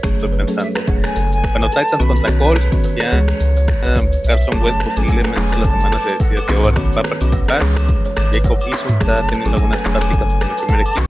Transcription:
0.03 F#1 F#3 A3 C#4 G#4 C#5, finger snap, kick, cross-stick, shaker
0.20 shaker
0.32 B4
0.47 F#3 A3 C#4 G#4 A4, shaker
0.59 E5, shaker
0.75 B4, finger snap, cross-stick, shaker
0.87 E1 F#3 A3 C#4 G#4 C#5 F#5, kick, shaker
1.04 G#5, finger snap, cross-stick, shaker
1.16 F#1 A4, shaker
1.32 G#5, shaker
1.44 B4, finger snap, kick, cross-stick, shaker
1.60 G#1 B4, shaker
1.72 A4 A5, shaker
1.88 shaker
1.99 B1 D#3 B3 C#4 F#4 B4 B5
2.16 shaker
2.27 B1 D#3 B3 C#4 F#4 B4 C#5, finger snap, cross-stick, shaker
2.44 shaker
2.56 B4, finger snap, cross-stick, shaker
2.72 D#3 B3 C#4 F#4 C#5, kick, shaker
2.84 B4, shaker
3.00 finger snap, cross-stick, shaker
3.12 C#2 E3 G#3 C#4 G#4 C#5, shaker
3.28 finger snap, cross-stick, shaker
3.40 C#2, shaker
3.56 C#5, shaker
3.68 finger snap, kick, cross-stick, shaker
3.84 B1 B4, shaker
3.96 C#2 C#5, kick, shaker
4.12 shaker
4.24 B1 E5, shaker
4.41 shaker
4.52 F#1 F#3 A3 C#4 G#4 C#5 A5, finger snap, kick, cross-stick, high agogo, shaker
4.68 shaker
4.80 B4, finger snap, cross-stick, shaker
4.96 G#1 F#3 A3 C#4 G#4 A4 G#5, high agogo, shaker
5.08 kick, low woodblock, shaker
5.24 B4, finger snap, cross-stick, shaker
5.36 E1 F#3 A3 C#4 G#4 C#5 G#5, clap, shaker
5.52 finger snap, cross-stick, high agogo, shaker
5.64 F#1 A4 A5, kick, shaker
5.81 shaker
5.92 B4, finger snap, cross-stick, high agogo, shaker
6.09 B4, shaker
6.20 A4 F#5, kick, low woodblock, shaker
6.36 high agogo, shaker
6.48 B1 D#3 B3 C#4 F#4 B4 F#5, clap, shaker
6.65 mid tom, shaker
6.76 D#3 B3 C#4 F#4 C#5, finger snap, kick, cross-stick, high agogo, shaker
6.92 shaker
7.04 B4, finger snap, cross-stick, shaker
7.20 B1 D#3 B3 C#4 F#4, high agogo, shaker
7.32 B4, kick, low woodblock, shaker
7.48 finger snap, cross-stick, shaker
7.60 C#2 E3 G#3 C#4 G#4 C#5, clap, shaker
7.76 finger snap, cross-stick, high agogo, shaker
7.88 kick, shaker
8.05 C#5, shaker
8.16 G#1, finger snap, cross-stick, high agogo, shaker
8.33 B4, shaker
8.44 C#5, kick, low woodblock, shaker
8.61 high agogo, shaker
8.72 E5, clap, shaker
8.89 mid tom, shaker
9.00 F#1 F#3 A3 C#4 G#4 C#5 A5, finger snap, kick, cross-stick, high agogo, shaker
9.17 shaker
9.29 B4, finger snap, cross-stick, shaker
9.45 G#1 F#3 A3 C#4 G#4 A4 G#5, high agogo, shaker
9.57 kick, low woodblock, shaker
9.73 B4, finger snap, cross-stick, shaker
9.85 E1 F#3 A3 C#4 G#4 C#5 G#5, clap, shaker
10.01 finger snap, cross-stick, high agogo, shaker
10.13 F#1 A4, kick, shaker
10.30 shaker
10.41 B4, finger snap, cross-stick, high agogo, shaker
10.57 B4 A5, shaker
10.69 A4, kick, low woodblock, shaker
10.85 high agogo, shaker
10.97 B1 D#3 B3 C#4 F#4 B4 C#6, clap, shaker

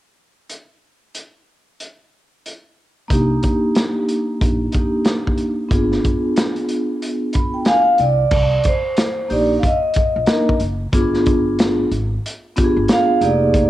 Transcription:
0.50 closed hi-hat
1.15 closed hi-hat
1.80 closed hi-hat
2.46 closed hi-hat
3.08 C2 A#3 D4 D#4 G4, kick, closed hi-hat
3.43 kick, closed hi-hat
3.75 snare, closed hi-hat
4.09 closed hi-hat
4.41 A#1, kick, closed hi-hat
4.72 A#3 D4 D#4 G4, kick, closed hi-hat
5.05 snare, closed hi-hat
5.27 kick
5.37 closed hi-hat
5.69 G1 B3 D4 F4 G#4, kick, closed hi-hat
5.92 snare
6.04 kick, closed hi-hat
6.36 snare, closed hi-hat
6.56 closed hi-hat
6.69 closed hi-hat
7.02 closed hi-hat
7.33 B5, kick, closed hi-hat
7.54 G5
7.65 F5 G#5, snare, closed hi-hat
7.85 G5
7.98 C2 D5 F5, closed hi-hat
8.31 C2, kick, crash
8.64 kick, closed hi-hat
8.68 C5
8.97 snare, closed hi-hat
9.28 A#1 A#3 D4 D#4 G4 D5, open hi-hat
9.59 F5, kick
9.64 D#5, closed hi-hat
9.94 kick, closed hi-hat
10.16 A#1
10.26 A#3 D4 D#4 A#4, snare, closed hi-hat
10.49 kick
10.60 F#1, closed hi-hat
10.93 G1 B3 D4 F4 G#4, kick, closed hi-hat
11.14 snare
11.26 kick, closed hi-hat
11.59 snare, closed hi-hat
11.91 G#1, closed hi-hat
12.26 closed hi-hat
12.56 B3 D4 F4 G4, kick, closed hi-hat
12.64 G#4
12.77 G1
12.88 snare, closed hi-hat
12.93 F5
13.21 F1 A#3 D#4 G4 G#4 D5, closed hi-hat
13.54 kick, closed hi-hat

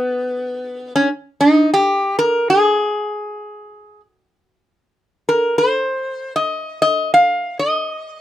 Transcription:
Already playing: B3
0.96 C#4
1.41 D#4
1.74 G4
2.19 A#4
2.50 G#4
5.29 A#4
5.58 C5
6.36 D#5
6.82 D#5
7.14 F5
7.59 D#5

